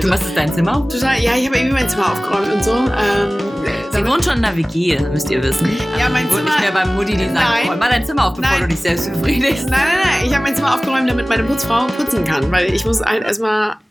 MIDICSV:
0, 0, Header, 1, 6, 480
1, 0, Start_track
1, 0, Tempo, 530973
1, 669, Time_signature, 4, 2, 24, 8
1, 12012, End_track
2, 0, Start_track
2, 0, Title_t, "Synth keys"
2, 0, Program_c, 0, 88
2, 0, Control_c, 0, 64, 127
2, 0, Note_on_c, 0, 62, 61
2, 0, Note_on_c, 0, 66, 57
2, 0, Note_on_c, 0, 69, 60
2, 0, Note_on_c, 0, 73, 75
2, 157, Note_off_c, 0, 62, 0
2, 161, Note_off_c, 0, 66, 0
2, 164, Note_off_c, 0, 69, 0
2, 169, Note_off_c, 0, 73, 0
2, 189, Note_on_c, 0, 62, 58
2, 192, Note_on_c, 0, 66, 51
2, 196, Note_on_c, 0, 69, 52
2, 200, Note_on_c, 0, 73, 65
2, 424, Note_on_c, 0, 61, 76
2, 429, Note_off_c, 0, 62, 0
2, 431, Note_off_c, 0, 66, 0
2, 431, Note_on_c, 0, 64, 72
2, 432, Note_off_c, 0, 69, 0
2, 434, Note_off_c, 0, 73, 0
2, 438, Note_on_c, 0, 55, 62
2, 441, Control_c, 0, 64, 0
2, 445, Note_on_c, 0, 71, 76
2, 609, Control_c, 0, 64, 127
2, 2310, Note_off_c, 0, 61, 0
2, 2314, Note_off_c, 0, 64, 0
2, 2317, Note_off_c, 0, 55, 0
2, 2321, Note_off_c, 0, 71, 0
2, 2342, Note_on_c, 0, 61, 65
2, 2350, Note_on_c, 0, 64, 57
2, 2357, Note_on_c, 0, 67, 57
2, 2364, Note_on_c, 0, 71, 69
2, 4229, Note_off_c, 0, 61, 0
2, 4233, Note_off_c, 0, 64, 0
2, 4237, Note_off_c, 0, 67, 0
2, 4240, Note_off_c, 0, 71, 0
2, 4501, Note_on_c, 0, 61, 71
2, 4510, Note_on_c, 0, 62, 67
2, 4516, Note_on_c, 0, 66, 68
2, 4521, Control_c, 0, 64, 0
2, 4524, Note_on_c, 0, 69, 78
2, 4683, Control_c, 0, 64, 127
2, 6389, Note_off_c, 0, 61, 0
2, 6393, Note_off_c, 0, 62, 0
2, 6396, Note_off_c, 0, 66, 0
2, 6400, Note_off_c, 0, 69, 0
2, 6424, Note_on_c, 0, 73, 65
2, 6431, Note_on_c, 0, 62, 60
2, 6437, Note_on_c, 0, 66, 59
2, 6444, Note_on_c, 0, 69, 72
2, 8073, Note_off_c, 0, 73, 0
2, 8076, Note_off_c, 0, 62, 0
2, 8080, Note_off_c, 0, 66, 0
2, 8083, Note_off_c, 0, 69, 0
2, 8103, Note_on_c, 0, 59, 72
2, 8111, Note_on_c, 0, 61, 71
2, 8118, Note_on_c, 0, 64, 69
2, 8120, Control_c, 0, 64, 0
2, 8126, Note_on_c, 0, 66, 68
2, 8183, Note_on_c, 0, 67, 89
2, 8192, Note_off_c, 0, 66, 0
2, 8264, Control_c, 0, 64, 127
2, 9990, Note_off_c, 0, 59, 0
2, 9994, Note_off_c, 0, 61, 0
2, 9997, Note_off_c, 0, 64, 0
2, 10023, Note_on_c, 0, 59, 61
2, 10030, Note_off_c, 0, 67, 0
2, 10031, Note_on_c, 0, 61, 53
2, 10038, Note_on_c, 0, 64, 55
2, 10045, Note_on_c, 0, 67, 68
2, 11474, Note_on_c, 0, 81, 73
2, 11695, Note_off_c, 0, 81, 0
2, 11716, Note_on_c, 0, 78, 73
2, 11910, Note_off_c, 0, 59, 0
2, 11914, Note_off_c, 0, 61, 0
2, 11917, Note_off_c, 0, 64, 0
2, 11921, Note_off_c, 0, 67, 0
2, 11936, Note_off_c, 0, 78, 0
2, 11955, Note_on_c, 0, 78, 66
2, 12012, Note_off_c, 0, 78, 0
2, 12012, End_track
3, 0, Start_track
3, 0, Title_t, "Tenor saxophone"
3, 0, Program_c, 1, 66
3, 1401, Note_on_c, 1, 64, 87
3, 1506, Note_off_c, 1, 64, 0
3, 1637, Note_on_c, 1, 66, 103
3, 2116, Note_on_c, 1, 67, 113
3, 2129, Note_off_c, 1, 66, 0
3, 2595, Note_on_c, 1, 59, 95
3, 2609, Note_off_c, 1, 67, 0
3, 3077, Note_on_c, 1, 61, 82
3, 3090, Note_off_c, 1, 59, 0
3, 3793, Note_off_c, 1, 61, 0
3, 4998, Note_on_c, 1, 69, 102
3, 5217, Note_off_c, 1, 69, 0
3, 5239, Note_on_c, 1, 69, 116
3, 5957, Note_on_c, 1, 66, 104
3, 5971, Note_off_c, 1, 69, 0
3, 6430, Note_off_c, 1, 66, 0
3, 6435, Note_on_c, 1, 64, 90
3, 6677, Note_on_c, 1, 62, 81
3, 6691, Note_off_c, 1, 64, 0
3, 7153, Note_off_c, 1, 62, 0
3, 8841, Note_on_c, 1, 64, 101
3, 9058, Note_off_c, 1, 64, 0
3, 9080, Note_on_c, 1, 66, 104
3, 9257, Note_off_c, 1, 66, 0
3, 9274, Note_on_c, 1, 63, 71
3, 9318, Note_on_c, 1, 64, 108
3, 9332, Note_off_c, 1, 63, 0
3, 10039, Note_on_c, 1, 61, 95
3, 10052, Note_off_c, 1, 64, 0
3, 11714, Note_off_c, 1, 61, 0
3, 11961, Note_on_c, 1, 66, 117
3, 12012, Note_off_c, 1, 66, 0
3, 12012, End_track
4, 0, Start_track
4, 0, Title_t, "Slap bass"
4, 0, Program_c, 2, 36
4, 350, Note_on_c, 2, 35, 85
4, 409, Note_off_c, 2, 35, 0
4, 435, Note_on_c, 2, 33, 95
4, 780, Note_off_c, 2, 33, 0
4, 915, Note_on_c, 2, 33, 98
4, 1026, Note_off_c, 2, 33, 0
4, 1394, Note_on_c, 2, 35, 93
4, 1505, Note_off_c, 2, 35, 0
4, 1633, Note_on_c, 2, 33, 97
4, 1745, Note_off_c, 2, 33, 0
4, 1873, Note_on_c, 2, 45, 97
4, 1985, Note_off_c, 2, 45, 0
4, 2591, Note_on_c, 2, 33, 101
4, 2764, Note_off_c, 2, 33, 0
4, 2835, Note_on_c, 2, 33, 99
4, 2946, Note_off_c, 2, 33, 0
4, 3314, Note_on_c, 2, 33, 86
4, 3425, Note_off_c, 2, 33, 0
4, 3552, Note_on_c, 2, 37, 100
4, 3664, Note_off_c, 2, 37, 0
4, 3790, Note_on_c, 2, 45, 95
4, 3903, Note_off_c, 2, 45, 0
4, 4189, Note_on_c, 2, 33, 85
4, 4248, Note_off_c, 2, 33, 0
4, 4428, Note_on_c, 2, 33, 90
4, 4488, Note_off_c, 2, 33, 0
4, 4511, Note_on_c, 2, 35, 98
4, 4684, Note_off_c, 2, 35, 0
4, 4752, Note_on_c, 2, 35, 96
4, 4864, Note_off_c, 2, 35, 0
4, 5234, Note_on_c, 2, 33, 85
4, 5345, Note_off_c, 2, 33, 0
4, 5474, Note_on_c, 2, 35, 102
4, 5585, Note_off_c, 2, 35, 0
4, 5715, Note_on_c, 2, 47, 95
4, 5826, Note_off_c, 2, 47, 0
4, 6433, Note_on_c, 2, 35, 104
4, 6605, Note_off_c, 2, 35, 0
4, 6672, Note_on_c, 2, 35, 108
4, 6784, Note_off_c, 2, 35, 0
4, 7154, Note_on_c, 2, 38, 88
4, 7265, Note_off_c, 2, 38, 0
4, 7393, Note_on_c, 2, 35, 92
4, 7504, Note_off_c, 2, 35, 0
4, 7630, Note_on_c, 2, 47, 91
4, 7743, Note_off_c, 2, 47, 0
4, 8028, Note_on_c, 2, 35, 90
4, 8088, Note_off_c, 2, 35, 0
4, 8113, Note_on_c, 2, 33, 97
4, 8459, Note_off_c, 2, 33, 0
4, 8593, Note_on_c, 2, 33, 102
4, 8705, Note_off_c, 2, 33, 0
4, 9074, Note_on_c, 2, 35, 90
4, 9185, Note_off_c, 2, 35, 0
4, 9315, Note_on_c, 2, 33, 100
4, 9426, Note_off_c, 2, 33, 0
4, 9556, Note_on_c, 2, 45, 90
4, 9666, Note_off_c, 2, 45, 0
4, 10271, Note_on_c, 2, 33, 99
4, 10444, Note_off_c, 2, 33, 0
4, 10513, Note_on_c, 2, 33, 106
4, 10625, Note_off_c, 2, 33, 0
4, 10995, Note_on_c, 2, 33, 86
4, 11106, Note_off_c, 2, 33, 0
4, 11233, Note_on_c, 2, 37, 96
4, 11344, Note_off_c, 2, 37, 0
4, 11471, Note_on_c, 2, 45, 91
4, 11583, Note_off_c, 2, 45, 0
4, 12012, End_track
5, 0, Start_track
5, 0, Title_t, "Muted slap bass strokes"
5, 194, Note_on_c, 9, 29, 45
5, 285, Note_off_c, 9, 29, 0
5, 1310, Note_on_c, 9, 29, 47
5, 1400, Note_off_c, 9, 29, 0
5, 3230, Note_on_c, 9, 29, 46
5, 3320, Note_off_c, 9, 29, 0
5, 4033, Note_on_c, 9, 29, 49
5, 4123, Note_off_c, 9, 29, 0
5, 5150, Note_on_c, 9, 29, 47
5, 5241, Note_off_c, 9, 29, 0
5, 7068, Note_on_c, 9, 29, 46
5, 7159, Note_off_c, 9, 29, 0
5, 7873, Note_on_c, 9, 29, 50
5, 7964, Note_off_c, 9, 29, 0
5, 8990, Note_on_c, 9, 29, 45
5, 9081, Note_off_c, 9, 29, 0
5, 10910, Note_on_c, 9, 29, 46
5, 11001, Note_off_c, 9, 29, 0
5, 12012, End_track
6, 0, Start_track
6, 0, Title_t, "Drums"
6, 106, Note_on_c, 9, 36, 99
6, 106, Note_on_c, 9, 42, 51
6, 189, Note_on_c, 9, 38, 111
6, 190, Note_off_c, 9, 42, 0
6, 190, Note_on_c, 9, 42, 72
6, 196, Note_off_c, 9, 36, 0
6, 280, Note_off_c, 9, 38, 0
6, 280, Note_off_c, 9, 42, 0
6, 343, Note_on_c, 9, 42, 46
6, 428, Note_off_c, 9, 42, 0
6, 428, Note_on_c, 9, 42, 86
6, 518, Note_off_c, 9, 42, 0
6, 585, Note_on_c, 9, 42, 51
6, 669, Note_off_c, 9, 42, 0
6, 669, Note_on_c, 9, 36, 98
6, 669, Note_on_c, 9, 42, 68
6, 760, Note_off_c, 9, 36, 0
6, 760, Note_off_c, 9, 42, 0
6, 825, Note_on_c, 9, 42, 49
6, 907, Note_off_c, 9, 42, 0
6, 907, Note_on_c, 9, 42, 71
6, 997, Note_off_c, 9, 42, 0
6, 1066, Note_on_c, 9, 42, 62
6, 1067, Note_on_c, 9, 36, 99
6, 1147, Note_on_c, 9, 38, 116
6, 1148, Note_off_c, 9, 42, 0
6, 1148, Note_on_c, 9, 42, 72
6, 1157, Note_off_c, 9, 36, 0
6, 1237, Note_off_c, 9, 38, 0
6, 1239, Note_off_c, 9, 42, 0
6, 1303, Note_on_c, 9, 42, 49
6, 1389, Note_off_c, 9, 42, 0
6, 1389, Note_on_c, 9, 42, 75
6, 1479, Note_off_c, 9, 42, 0
6, 1543, Note_on_c, 9, 42, 43
6, 1547, Note_on_c, 9, 36, 86
6, 1627, Note_off_c, 9, 42, 0
6, 1627, Note_on_c, 9, 42, 69
6, 1637, Note_off_c, 9, 36, 0
6, 1718, Note_off_c, 9, 42, 0
6, 1787, Note_on_c, 9, 42, 58
6, 1868, Note_on_c, 9, 38, 59
6, 1869, Note_off_c, 9, 42, 0
6, 1869, Note_on_c, 9, 42, 67
6, 1958, Note_off_c, 9, 38, 0
6, 1960, Note_off_c, 9, 42, 0
6, 2024, Note_on_c, 9, 42, 48
6, 2109, Note_off_c, 9, 42, 0
6, 2109, Note_on_c, 9, 38, 105
6, 2109, Note_on_c, 9, 42, 72
6, 2199, Note_off_c, 9, 38, 0
6, 2200, Note_off_c, 9, 42, 0
6, 2263, Note_on_c, 9, 42, 44
6, 2346, Note_off_c, 9, 42, 0
6, 2346, Note_on_c, 9, 42, 81
6, 2349, Note_on_c, 9, 36, 86
6, 2436, Note_off_c, 9, 42, 0
6, 2439, Note_off_c, 9, 36, 0
6, 2502, Note_on_c, 9, 42, 51
6, 2588, Note_off_c, 9, 42, 0
6, 2588, Note_on_c, 9, 36, 106
6, 2588, Note_on_c, 9, 42, 70
6, 2678, Note_off_c, 9, 42, 0
6, 2679, Note_off_c, 9, 36, 0
6, 2744, Note_on_c, 9, 42, 46
6, 2828, Note_off_c, 9, 42, 0
6, 2828, Note_on_c, 9, 42, 72
6, 2918, Note_off_c, 9, 42, 0
6, 2988, Note_on_c, 9, 42, 58
6, 3068, Note_on_c, 9, 38, 104
6, 3069, Note_off_c, 9, 42, 0
6, 3069, Note_on_c, 9, 42, 65
6, 3158, Note_off_c, 9, 38, 0
6, 3160, Note_off_c, 9, 42, 0
6, 3224, Note_on_c, 9, 42, 49
6, 3310, Note_off_c, 9, 42, 0
6, 3310, Note_on_c, 9, 42, 74
6, 3400, Note_off_c, 9, 42, 0
6, 3465, Note_on_c, 9, 42, 41
6, 3548, Note_off_c, 9, 42, 0
6, 3548, Note_on_c, 9, 42, 74
6, 3550, Note_on_c, 9, 36, 86
6, 3639, Note_off_c, 9, 42, 0
6, 3641, Note_off_c, 9, 36, 0
6, 3707, Note_on_c, 9, 42, 55
6, 3788, Note_on_c, 9, 36, 93
6, 3788, Note_on_c, 9, 38, 59
6, 3789, Note_off_c, 9, 42, 0
6, 3789, Note_on_c, 9, 42, 69
6, 3878, Note_off_c, 9, 38, 0
6, 3879, Note_off_c, 9, 36, 0
6, 3879, Note_off_c, 9, 42, 0
6, 3945, Note_on_c, 9, 36, 91
6, 3946, Note_on_c, 9, 42, 48
6, 4030, Note_off_c, 9, 42, 0
6, 4030, Note_on_c, 9, 38, 114
6, 4030, Note_on_c, 9, 42, 76
6, 4035, Note_off_c, 9, 36, 0
6, 4120, Note_off_c, 9, 38, 0
6, 4121, Note_off_c, 9, 42, 0
6, 4184, Note_on_c, 9, 42, 47
6, 4267, Note_off_c, 9, 42, 0
6, 4267, Note_on_c, 9, 42, 85
6, 4357, Note_off_c, 9, 42, 0
6, 4423, Note_on_c, 9, 42, 48
6, 4509, Note_off_c, 9, 42, 0
6, 4509, Note_on_c, 9, 36, 100
6, 4509, Note_on_c, 9, 42, 69
6, 4599, Note_off_c, 9, 36, 0
6, 4599, Note_off_c, 9, 42, 0
6, 4663, Note_on_c, 9, 42, 48
6, 4748, Note_off_c, 9, 42, 0
6, 4748, Note_on_c, 9, 42, 66
6, 4838, Note_off_c, 9, 42, 0
6, 4907, Note_on_c, 9, 36, 98
6, 4907, Note_on_c, 9, 42, 62
6, 4988, Note_on_c, 9, 38, 119
6, 4990, Note_off_c, 9, 42, 0
6, 4990, Note_on_c, 9, 42, 65
6, 4997, Note_off_c, 9, 36, 0
6, 5079, Note_off_c, 9, 38, 0
6, 5080, Note_off_c, 9, 42, 0
6, 5145, Note_on_c, 9, 42, 47
6, 5230, Note_off_c, 9, 42, 0
6, 5230, Note_on_c, 9, 42, 75
6, 5320, Note_off_c, 9, 42, 0
6, 5386, Note_on_c, 9, 42, 44
6, 5387, Note_on_c, 9, 36, 91
6, 5469, Note_off_c, 9, 42, 0
6, 5469, Note_on_c, 9, 42, 66
6, 5477, Note_off_c, 9, 36, 0
6, 5560, Note_off_c, 9, 42, 0
6, 5627, Note_on_c, 9, 42, 58
6, 5709, Note_on_c, 9, 38, 63
6, 5710, Note_off_c, 9, 42, 0
6, 5710, Note_on_c, 9, 42, 66
6, 5799, Note_off_c, 9, 38, 0
6, 5801, Note_off_c, 9, 42, 0
6, 5866, Note_on_c, 9, 42, 48
6, 5950, Note_on_c, 9, 38, 113
6, 5951, Note_off_c, 9, 42, 0
6, 5951, Note_on_c, 9, 42, 72
6, 6041, Note_off_c, 9, 38, 0
6, 6041, Note_off_c, 9, 42, 0
6, 6106, Note_on_c, 9, 42, 47
6, 6189, Note_off_c, 9, 42, 0
6, 6189, Note_on_c, 9, 42, 86
6, 6190, Note_on_c, 9, 36, 91
6, 6280, Note_off_c, 9, 42, 0
6, 6281, Note_off_c, 9, 36, 0
6, 6345, Note_on_c, 9, 42, 54
6, 6430, Note_off_c, 9, 42, 0
6, 6430, Note_on_c, 9, 36, 109
6, 6430, Note_on_c, 9, 42, 70
6, 6520, Note_off_c, 9, 36, 0
6, 6520, Note_off_c, 9, 42, 0
6, 6587, Note_on_c, 9, 42, 47
6, 6670, Note_off_c, 9, 42, 0
6, 6670, Note_on_c, 9, 42, 70
6, 6760, Note_off_c, 9, 42, 0
6, 6829, Note_on_c, 9, 42, 61
6, 6909, Note_on_c, 9, 38, 107
6, 6910, Note_off_c, 9, 42, 0
6, 6910, Note_on_c, 9, 42, 68
6, 6999, Note_off_c, 9, 38, 0
6, 7001, Note_off_c, 9, 42, 0
6, 7066, Note_on_c, 9, 42, 47
6, 7151, Note_off_c, 9, 42, 0
6, 7151, Note_on_c, 9, 42, 79
6, 7152, Note_on_c, 9, 36, 96
6, 7241, Note_off_c, 9, 42, 0
6, 7242, Note_off_c, 9, 36, 0
6, 7306, Note_on_c, 9, 42, 41
6, 7389, Note_off_c, 9, 42, 0
6, 7389, Note_on_c, 9, 42, 71
6, 7391, Note_on_c, 9, 36, 85
6, 7479, Note_off_c, 9, 42, 0
6, 7481, Note_off_c, 9, 36, 0
6, 7548, Note_on_c, 9, 42, 54
6, 7627, Note_on_c, 9, 38, 61
6, 7628, Note_on_c, 9, 36, 99
6, 7629, Note_off_c, 9, 42, 0
6, 7629, Note_on_c, 9, 42, 62
6, 7718, Note_off_c, 9, 38, 0
6, 7719, Note_off_c, 9, 36, 0
6, 7719, Note_off_c, 9, 42, 0
6, 7785, Note_on_c, 9, 36, 98
6, 7786, Note_on_c, 9, 42, 49
6, 7869, Note_on_c, 9, 38, 108
6, 7870, Note_off_c, 9, 42, 0
6, 7870, Note_on_c, 9, 42, 74
6, 7875, Note_off_c, 9, 36, 0
6, 7959, Note_off_c, 9, 38, 0
6, 7960, Note_off_c, 9, 42, 0
6, 8023, Note_on_c, 9, 42, 49
6, 8107, Note_off_c, 9, 42, 0
6, 8107, Note_on_c, 9, 42, 92
6, 8197, Note_off_c, 9, 42, 0
6, 8263, Note_on_c, 9, 42, 56
6, 8349, Note_on_c, 9, 36, 106
6, 8350, Note_off_c, 9, 42, 0
6, 8350, Note_on_c, 9, 42, 69
6, 8439, Note_off_c, 9, 36, 0
6, 8440, Note_off_c, 9, 42, 0
6, 8506, Note_on_c, 9, 42, 52
6, 8589, Note_off_c, 9, 42, 0
6, 8589, Note_on_c, 9, 42, 67
6, 8679, Note_off_c, 9, 42, 0
6, 8747, Note_on_c, 9, 36, 98
6, 8748, Note_on_c, 9, 42, 61
6, 8829, Note_on_c, 9, 38, 113
6, 8830, Note_off_c, 9, 42, 0
6, 8830, Note_on_c, 9, 42, 67
6, 8838, Note_off_c, 9, 36, 0
6, 8919, Note_off_c, 9, 38, 0
6, 8921, Note_off_c, 9, 42, 0
6, 8985, Note_on_c, 9, 42, 49
6, 9070, Note_off_c, 9, 42, 0
6, 9070, Note_on_c, 9, 42, 77
6, 9161, Note_off_c, 9, 42, 0
6, 9225, Note_on_c, 9, 42, 40
6, 9227, Note_on_c, 9, 36, 86
6, 9311, Note_off_c, 9, 42, 0
6, 9311, Note_on_c, 9, 42, 71
6, 9318, Note_off_c, 9, 36, 0
6, 9401, Note_off_c, 9, 42, 0
6, 9469, Note_on_c, 9, 42, 56
6, 9549, Note_on_c, 9, 38, 65
6, 9551, Note_off_c, 9, 42, 0
6, 9551, Note_on_c, 9, 42, 67
6, 9640, Note_off_c, 9, 38, 0
6, 9641, Note_off_c, 9, 42, 0
6, 9707, Note_on_c, 9, 42, 47
6, 9791, Note_off_c, 9, 42, 0
6, 9791, Note_on_c, 9, 38, 120
6, 9791, Note_on_c, 9, 42, 73
6, 9881, Note_off_c, 9, 38, 0
6, 9882, Note_off_c, 9, 42, 0
6, 9945, Note_on_c, 9, 42, 45
6, 10030, Note_off_c, 9, 42, 0
6, 10030, Note_on_c, 9, 36, 93
6, 10030, Note_on_c, 9, 42, 85
6, 10120, Note_off_c, 9, 42, 0
6, 10121, Note_off_c, 9, 36, 0
6, 10184, Note_on_c, 9, 42, 52
6, 10269, Note_off_c, 9, 42, 0
6, 10269, Note_on_c, 9, 36, 99
6, 10269, Note_on_c, 9, 42, 71
6, 10359, Note_off_c, 9, 42, 0
6, 10360, Note_off_c, 9, 36, 0
6, 10425, Note_on_c, 9, 42, 46
6, 10508, Note_off_c, 9, 42, 0
6, 10508, Note_on_c, 9, 42, 70
6, 10599, Note_off_c, 9, 42, 0
6, 10667, Note_on_c, 9, 42, 62
6, 10745, Note_on_c, 9, 38, 118
6, 10747, Note_off_c, 9, 42, 0
6, 10747, Note_on_c, 9, 42, 68
6, 10836, Note_off_c, 9, 38, 0
6, 10837, Note_off_c, 9, 42, 0
6, 10902, Note_on_c, 9, 42, 48
6, 10989, Note_off_c, 9, 42, 0
6, 10989, Note_on_c, 9, 42, 78
6, 11079, Note_off_c, 9, 42, 0
6, 11144, Note_on_c, 9, 42, 39
6, 11228, Note_off_c, 9, 42, 0
6, 11228, Note_on_c, 9, 42, 69
6, 11230, Note_on_c, 9, 36, 91
6, 11318, Note_off_c, 9, 42, 0
6, 11321, Note_off_c, 9, 36, 0
6, 11387, Note_on_c, 9, 42, 56
6, 11467, Note_on_c, 9, 38, 58
6, 11468, Note_off_c, 9, 42, 0
6, 11468, Note_on_c, 9, 42, 63
6, 11469, Note_on_c, 9, 36, 98
6, 11557, Note_off_c, 9, 38, 0
6, 11558, Note_off_c, 9, 42, 0
6, 11559, Note_off_c, 9, 36, 0
6, 11624, Note_on_c, 9, 42, 47
6, 11625, Note_on_c, 9, 36, 97
6, 11715, Note_off_c, 9, 36, 0
6, 11715, Note_off_c, 9, 42, 0
6, 12012, End_track
0, 0, End_of_file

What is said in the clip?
Du machst dein Zimmer auf? Total, ja, ich habe irgendwie mein Zimmer aufgeräumt und so. Ähm, Sie wohnt schon in der WG, müsst ihr wissen. Also Ja, mein Zimmer- nicht mehr beim Mutti, die sagt, räum mal dein Zimmer auf, bevor Nein. du dich selbst befriedigst. Nein, nein, nein. Ich habe mein Zimmer aufgeräumt, damit meine Putzfrau putzen kann, weil ich muss halt erstmal.